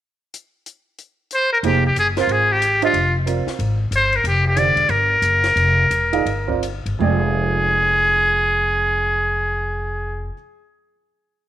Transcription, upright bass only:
1.63 1.94 F1 medium
1.95 2.26 F#1 medium
2.27 2.90 G#1 medium
2.93 3.43 F1 medium
3.46 muted upright bass stroke soft
3.59 3.89 G#1 medium
3.91 4.22 G1 medium
4.24 4.73 F1 medium
4.76 4.88 E1 medium
4.89 5.20 G1 medium
5.22 5.54 F#1 medium
5.56 5.88 F1 medium
5.91 6.24 E1 medium
6.25 6.82 G1 medium
6.86 7.00 G1 medium
7.00 10.28 F1 medium

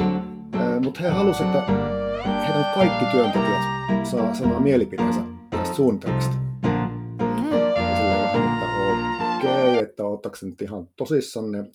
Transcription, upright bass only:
0.00 0.70 D2 medium
1.09 1.46 A1 medium
1.67 2.40 G1 medium
2.79 3.15 A#1 medium
3.34 4.05 C2 medium
4.43 4.78 E2 medium
4.98 5.34 F2 medium
5.52 5.88 F2 medium
6.07 6.44 C2 medium
6.63 7.37 A#1 medium
7.76 8.13 F2 medium
8.34 9.06 A#1 medium

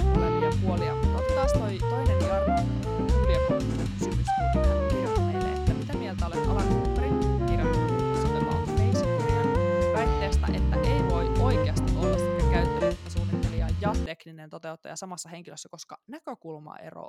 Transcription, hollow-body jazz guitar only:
0.15 0.49 D#3 medium
0.15 0.49 G3 medium
0.15 0.50 D4 medium
0.15 0.50 F4 medium
0.67 0.77 G3 medium
0.67 0.77 A#3 medium
0.67 0.77 D#4 medium
1.04 1.17 G3 medium
1.04 1.17 A#3 medium
1.04 1.17 D#4 medium
1.55 1.68 F3 medium
1.55 1.68 C4 medium
1.55 1.68 D#4 medium
1.55 1.69 A4 medium
2.47 2.81 G3 medium
2.47 2.82 C4 medium
2.47 2.82 D4 medium
2.99 3.08 G3 medium
2.99 3.08 C4 medium
2.99 3.09 D#4 medium
3.49 3.84 D3 medium
3.49 3.84 A3 medium
3.49 3.84 C4 medium
3.49 3.85 F#4 medium
4.01 4.11 G3 medium
4.01 4.11 D4 medium
4.01 4.11 F4 medium
4.01 4.12 A#4 medium
4.54 4.88 G3 medium
4.54 4.88 D4 medium
4.54 4.88 F4 medium
4.54 4.89 A#4 medium
4.91 5.04 G3 medium
4.91 5.04 C4 medium
4.91 5.04 D#4 medium
5.68 5.81 D3 medium
5.68 5.81 A3 medium
5.68 5.81 C4 medium
5.68 5.81 F#4 medium
5.93 6.06 G3 medium
5.93 6.07 C4 medium
5.93 6.07 F4 medium
5.93 6.07 A#4 medium
6.70 6.84 G3 medium
6.70 6.84 C4 medium
6.70 6.84 F4 medium
6.70 6.84 A#4 medium
7.11 7.21 D3 medium
7.11 7.21 G#3 medium
7.11 7.21 C4 medium
7.11 7.21 F4 medium
7.63 7.98 F3 medium
7.63 7.98 B3 medium
7.63 7.98 D#4 medium
8.41 8.76 D#3 medium
8.41 8.76 A#3 medium
8.41 8.76 D4 medium
8.93 9.02 G#3 medium
8.93 9.03 C4 medium
8.93 9.03 D4 medium
9.44 9.54 G#3 medium
9.44 9.54 C4 medium
9.44 9.54 D4 medium
10.48 10.82 D#3 medium
10.48 10.83 G3 medium
10.48 10.83 A#3 medium
10.48 10.83 D4 medium
10.99 11.09 D3 medium
10.99 11.09 F#3 medium
10.99 11.09 C4 medium
10.99 11.09 D#4 medium
11.76 12.11 D3 medium
11.76 12.11 F#3 medium
11.76 12.12 C4 medium
11.76 12.11 D#4 medium
12.55 12.64 F3 medium
12.55 12.65 A#3 medium
12.55 12.65 C4 medium
13.33 13.42 F3 medium
13.33 13.42 A#3 medium
13.33 13.43 C4 medium
13.85 14.06 F3 medium
13.85 14.06 A#3 medium
13.85 14.06 C4 medium

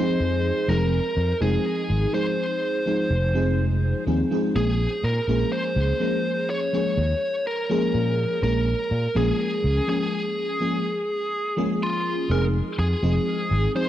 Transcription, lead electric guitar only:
0.00 0.72 C5 medium
0.69 1.41 A#4 loud
1.42 2.14 G#4 medium
2.14 4.04 C5 medium
4.56 5.06 G#4 loud
5.04 5.52 A#4 loud
5.52 6.50 C5 loud
6.50 7.47 C#5 loud
7.47 8.42 A#4 loud
8.43 9.18 A#4 loud
9.17 9.88 G#4 loud
9.89 11.88 G#4 loud
11.83 12.32 F4 medium
12.31 12.44 A#4 loud
12.79 13.71 G#4 medium
13.76 13.88 C5 loud

